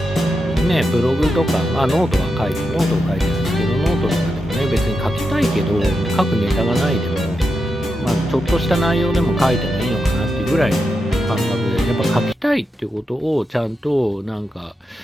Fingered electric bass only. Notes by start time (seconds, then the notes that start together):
Already playing: G1
0.15 D2
0.81 F2
1.23 F2
1.47 E2
1.89 E2
2.14 D2
2.79 C2
3.21 C2
3.46 G1
3.86 G1
4.13 G1
4.54 G1
4.77 G1
5.19 G1
5.44 D2
6.10 F2
6.51 F2
6.76 E2
7.17 E2
7.42 D2
8.09 C2
8.49 C2
8.74 G1
9.15 G1
9.40 G1
9.81 B1
10.06 C2
10.47 C2
10.72 G2
11.38 A#2
11.79 A#2
12.04 A2